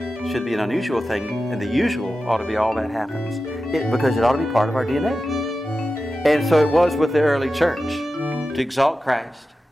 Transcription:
Already playing: E2
0.00 G4 E5
0.16 E2 B3 D5
0.38 G4
0.57 B2
0.73 B3 C#5
0.92 E2 G4 B4
1.11 D5
1.28 B2 B3 C#5
1.64 E2 G4 C#5
1.82 B3
2.01 B2 B4
2.21 D5
2.36 E2 G4 D5
2.72 E2 D4
3.09 A2 F#4 E5
3.26 C#4
3.45 E2 A4 D5
3.63 C#4 E5
3.81 A2 A4 F#5
3.99 C#4 A5
4.17 E2 A4
4.35 C#4 B4
4.53 A2
4.71 A4
4.88 E2 C#4 B4
5.07 A4 C#5
5.24 E2 C#4
5.28 D5
5.43 A4
5.62 A2 F#5
5.79 C#4
5.95 E2 A4 E5
6.12 F#5 G5
6.33 A2 C#4 G5
6.52 A5
6.70 E2 A4
6.87 C#4 A4
7.08 A2 B4
7.41 E2 A4 C#5
7.71 C#5
7.77 E2 D4 D5
8.14 D3 E4 D5
8.32 B3
8.50 E2 G4 C#5

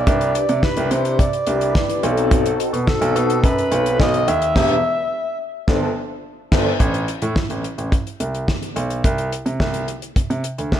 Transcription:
Already playing: D5
0.07 C2 D4 E4 G4 B4, kick, closed hi-hat
0.21 closed hi-hat
0.35 closed hi-hat
0.49 C3, closed hi-hat
0.63 D4 E4 G4 B4, kick, snare
0.77 C2, closed hi-hat
0.91 C3 C5, closed hi-hat
1.05 closed hi-hat
1.19 D5, kick, closed hi-hat
1.33 closed hi-hat
1.47 C2 D4 E4 G4 B4, closed hi-hat
1.61 closed hi-hat
1.75 kick, snare
1.90 closed hi-hat
2.03 B1 C4 D#4 F#4 A4, closed hi-hat
2.17 closed hi-hat
2.31 kick, closed hi-hat
2.46 closed hi-hat
2.60 closed hi-hat
2.73 B2, closed hi-hat
2.87 C4 D#4 F#4 A4, kick, snare
3.01 B1, closed hi-hat
3.15 B2, closed hi-hat
3.30 closed hi-hat
3.44 F#2 B4, kick, closed hi-hat
3.58 closed hi-hat
3.71 B1 C4 D#4 F#4 A4, closed hi-hat
3.86 closed hi-hat
4.00 B1 D#5, kick, snare
4.14 closed hi-hat
4.28 D#2 E5, closed hi-hat
4.42 closed hi-hat
4.55 E1 D4 E4 G4 B4, kick, snare, crash
5.67 G1 D4 F4 A4 C5, kick, snare
6.51 G1 D4 F4 A4 C5, kick, snare, crash
6.80 A1, kick, closed hi-hat
6.94 closed hi-hat
7.08 closed hi-hat
7.22 A2, closed hi-hat
7.36 kick, snare
7.50 A1, closed hi-hat
7.64 closed hi-hat
7.78 A1, closed hi-hat
7.92 kick, closed hi-hat
8.07 closed hi-hat
8.20 C2, closed hi-hat
8.35 closed hi-hat
8.48 kick, snare
8.62 closed hi-hat
8.76 B1, closed hi-hat
8.90 closed hi-hat
9.04 C2, kick, closed hi-hat
9.18 closed hi-hat
9.32 closed hi-hat
9.46 C3, closed hi-hat
9.60 C2, kick, snare
9.74 closed hi-hat
9.88 closed hi-hat
10.02 closed hi-hat
10.16 C3, kick, closed hi-hat
10.30 C3, closed hi-hat
10.44 closed hi-hat
10.58 D2, closed hi-hat
10.72 C2, kick, snare

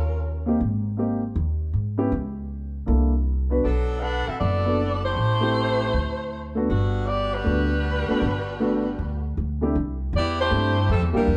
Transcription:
Already playing: D#2 C#4 F4 A#4
0.46 A#3 C4 D#4 G4
0.61 G#1
0.97 A#3 C4 D#4 G4
1.36 D#2
1.74 G#2
1.98 B3 C#4 E4 G4
2.12 C#2
2.86 C2 A#3 D4 E4 A4
3.50 B3 D4 F#4 B4
3.64 B1 F#3 B3 D4 A4
4.01 D4 A4 B4 F#5
4.27 C4 F#4 A4 E5, muted upright bass stroke
4.40 F#1 B3 F#4 A4 D5
4.65 B3 D4 F#4 A4
5.04 A3 E4 G4 C5
5.16 A1
5.40 A3 C4 E4 G4
5.94 D2
6.55 A3 B3 D4 F#4
6.70 G1 D3 G3 B3 F#4
7.06 B3 F#4 G4 D5
7.33 G3 D4 F#4 B4
7.44 D2 A3 B3 D4 F#4
8.08 A3 B3 D4 F#4, muted upright bass stroke
8.22 G1
8.60 A3 B3 D4 F#4
8.99 D2
9.37 D2
9.61 C3 A3 D4 E4 G4
9.75 C2
10.13 E2 B3 E4 G4 D5
10.40 A3 E4 G4 C5
10.50 G2 A3 C4 D4 E4 G4
10.89 F2 G3 C4 E4 A4
11.02 E2
11.13 C2 G3 A#3 D4 E4 G4 A#4
11.27 E2

